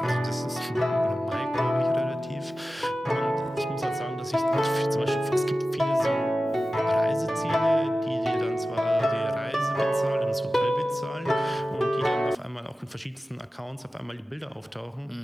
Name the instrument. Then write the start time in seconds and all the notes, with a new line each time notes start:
lute
0.03 B2 E3 G#3
0.08 D4
0.56 F#4
0.75 B2 E3 F#4
0.80 G#3 E4
1.32 D4
1.54 B2 E3 G#3 E4
2.83 B4
3.05 C#3 E3 A3
3.10 A4
3.57 G#4
3.82 F#4
4.34 E4
4.53 C#3 E3 A3
4.58 A4
5.08 G#4
5.32 F#4
5.80 E4
6.00 A2 E3 A3
6.05 C#4
6.54 F#4
6.73 A2 E3 A3
6.78 E4
7.28 D4
7.49 A2 E3 A3
7.53 E4
8.26 F#4
8.77 E4
8.99 C#3 G3 A3
9.03 E5
9.54 D5
9.75 C#3 G3 A3
9.79 C#5
10.54 B4
11.25 C#3 G3 A3
11.30 A4
11.81 G4
12.01 D3 F#3 A3
12.05 F#4